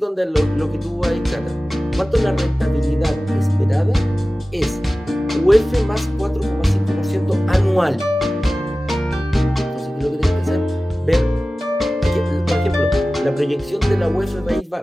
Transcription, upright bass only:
0, 0, Header, 1, 2, 480
1, 0, Start_track
1, 0, Key_signature, -2, "minor"
1, 0, Tempo, 448766
1, 387, Time_signature, 4, 2, 24, 8
1, 15631, End_track
2, 0, Start_track
2, 0, Title_t, "Upright bass"
2, 0, Program_c, 0, 32
2, 380, Note_on_c, 0, 31, 76
2, 1301, Note_off_c, 0, 31, 0
2, 1340, Note_on_c, 0, 38, 78
2, 2260, Note_off_c, 0, 38, 0
2, 2302, Note_on_c, 0, 36, 80
2, 3222, Note_off_c, 0, 36, 0
2, 3260, Note_on_c, 0, 43, 83
2, 4180, Note_off_c, 0, 43, 0
2, 4222, Note_on_c, 0, 31, 79
2, 5141, Note_off_c, 0, 31, 0
2, 5182, Note_on_c, 0, 38, 77
2, 6101, Note_off_c, 0, 38, 0
2, 6139, Note_on_c, 0, 36, 73
2, 7059, Note_off_c, 0, 36, 0
2, 7099, Note_on_c, 0, 43, 89
2, 8019, Note_off_c, 0, 43, 0
2, 8055, Note_on_c, 0, 43, 90
2, 8283, Note_off_c, 0, 43, 0
2, 9020, Note_on_c, 0, 38, 97
2, 9939, Note_off_c, 0, 38, 0
2, 9980, Note_on_c, 0, 36, 90
2, 10205, Note_off_c, 0, 36, 0
2, 10939, Note_on_c, 0, 41, 95
2, 11859, Note_off_c, 0, 41, 0
2, 11902, Note_on_c, 0, 34, 83
2, 12126, Note_off_c, 0, 34, 0
2, 12863, Note_on_c, 0, 41, 95
2, 13781, Note_off_c, 0, 41, 0
2, 13822, Note_on_c, 0, 38, 89
2, 14046, Note_off_c, 0, 38, 0
2, 14776, Note_on_c, 0, 31, 92
2, 15631, Note_off_c, 0, 31, 0
2, 15631, End_track
0, 0, End_of_file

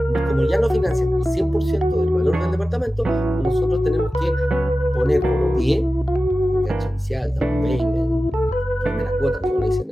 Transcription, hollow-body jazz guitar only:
0, 0, Header, 1, 2, 480
1, 0, Start_track
1, 0, Tempo, 544959
1, 765, Time_signature, 4, 2, 24, 8
1, 8667, End_track
2, 0, Start_track
2, 0, Title_t, "Hollow-body jazz guitar"
2, 0, Program_c, 0, 26
2, 132, Note_on_c, 0, 53, 52
2, 136, Note_on_c, 0, 58, 55
2, 140, Note_on_c, 0, 61, 59
2, 272, Note_off_c, 0, 53, 0
2, 274, Note_off_c, 0, 58, 0
2, 276, Note_off_c, 0, 61, 0
2, 2052, Note_on_c, 0, 52, 58
2, 2058, Note_on_c, 0, 62, 62
2, 2064, Note_on_c, 0, 68, 61
2, 2067, Note_on_c, 0, 73, 58
2, 2193, Note_off_c, 0, 52, 0
2, 2196, Note_off_c, 0, 62, 0
2, 2199, Note_off_c, 0, 68, 0
2, 2200, Note_off_c, 0, 73, 0
2, 2689, Note_on_c, 0, 54, 49
2, 2700, Note_on_c, 0, 59, 58
2, 2701, Note_on_c, 0, 61, 53
2, 2977, Note_off_c, 0, 54, 0
2, 2982, Note_off_c, 0, 59, 0
2, 2983, Note_off_c, 0, 61, 0
2, 3970, Note_on_c, 0, 54, 59
2, 3976, Note_on_c, 0, 59, 53
2, 3981, Note_on_c, 0, 61, 60
2, 4112, Note_off_c, 0, 54, 0
2, 4115, Note_off_c, 0, 59, 0
2, 4118, Note_off_c, 0, 61, 0
2, 4615, Note_on_c, 0, 52, 56
2, 4620, Note_on_c, 0, 58, 59
2, 4625, Note_on_c, 0, 62, 62
2, 4899, Note_off_c, 0, 52, 0
2, 4902, Note_off_c, 0, 58, 0
2, 4904, Note_off_c, 0, 62, 0
2, 5897, Note_on_c, 0, 52, 49
2, 5904, Note_on_c, 0, 58, 47
2, 5904, Note_on_c, 0, 62, 52
2, 6035, Note_off_c, 0, 52, 0
2, 6038, Note_off_c, 0, 58, 0
2, 6039, Note_off_c, 0, 62, 0
2, 6529, Note_on_c, 0, 52, 60
2, 6533, Note_on_c, 0, 57, 57
2, 6538, Note_on_c, 0, 62, 55
2, 6816, Note_off_c, 0, 52, 0
2, 6818, Note_off_c, 0, 57, 0
2, 6821, Note_off_c, 0, 62, 0
2, 7801, Note_on_c, 0, 52, 54
2, 7801, Note_on_c, 0, 57, 54
2, 7807, Note_on_c, 0, 62, 60
2, 7946, Note_off_c, 0, 52, 0
2, 7946, Note_off_c, 0, 57, 0
2, 7949, Note_off_c, 0, 62, 0
2, 8667, End_track
0, 0, End_of_file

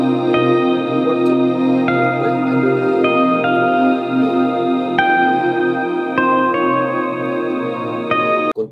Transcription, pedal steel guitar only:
0, 0, Header, 1, 2, 480
1, 0, Start_track
1, 0, Tempo, 779221
1, 190, Time_signature, 4, 2, 24, 8
1, 5246, End_track
2, 0, Start_track
2, 0, Title_t, "Pedal steel guitar"
2, 0, Program_c, 0, 26
2, 210, Note_on_c, 0, 75, 86
2, 1156, Note_off_c, 0, 75, 0
2, 1159, Note_on_c, 0, 77, 95
2, 1872, Note_off_c, 0, 77, 0
2, 1875, Note_on_c, 0, 75, 91
2, 2117, Note_off_c, 0, 75, 0
2, 2120, Note_on_c, 0, 77, 99
2, 3069, Note_off_c, 0, 77, 0
2, 3071, Note_on_c, 0, 79, 111
2, 3805, Note_on_c, 0, 72, 96
2, 3812, Note_off_c, 0, 79, 0
2, 4027, Note_off_c, 0, 72, 0
2, 4029, Note_on_c, 0, 73, 100
2, 4997, Note_on_c, 0, 75, 97
2, 5019, Note_off_c, 0, 73, 0
2, 5246, Note_off_c, 0, 75, 0
2, 5246, End_track
0, 0, End_of_file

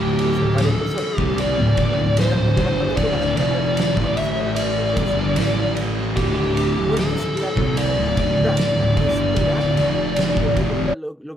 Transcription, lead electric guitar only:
0, 0, Header, 1, 2, 480
1, 0, Start_track
1, 0, Key_signature, -1, "minor"
1, 0, Tempo, 798935
1, 1789, Time_signature, 4, 2, 24, 8
1, 6578, End_track
2, 0, Start_track
2, 0, Title_t, "Lead electric guitar"
2, 0, Program_c, 0, 29
2, 0, Note_on_c, 0, 67, 86
2, 361, Note_off_c, 0, 67, 0
2, 363, Note_on_c, 0, 69, 85
2, 717, Note_off_c, 0, 69, 0
2, 717, Note_on_c, 0, 67, 85
2, 841, Note_on_c, 0, 74, 93
2, 850, Note_off_c, 0, 67, 0
2, 1314, Note_off_c, 0, 74, 0
2, 1316, Note_on_c, 0, 72, 88
2, 1781, Note_off_c, 0, 72, 0
2, 1784, Note_on_c, 0, 74, 112
2, 2009, Note_off_c, 0, 74, 0
2, 2022, Note_on_c, 0, 74, 107
2, 2504, Note_off_c, 0, 74, 0
2, 2506, Note_on_c, 0, 76, 104
2, 2736, Note_off_c, 0, 76, 0
2, 2738, Note_on_c, 0, 74, 93
2, 3440, Note_off_c, 0, 74, 0
2, 3703, Note_on_c, 0, 67, 94
2, 4198, Note_off_c, 0, 67, 0
2, 4200, Note_on_c, 0, 69, 95
2, 4671, Note_on_c, 0, 74, 110
2, 4689, Note_off_c, 0, 69, 0
2, 4918, Note_off_c, 0, 74, 0
2, 4924, Note_on_c, 0, 74, 97
2, 6578, Note_off_c, 0, 74, 0
2, 6578, End_track
0, 0, End_of_file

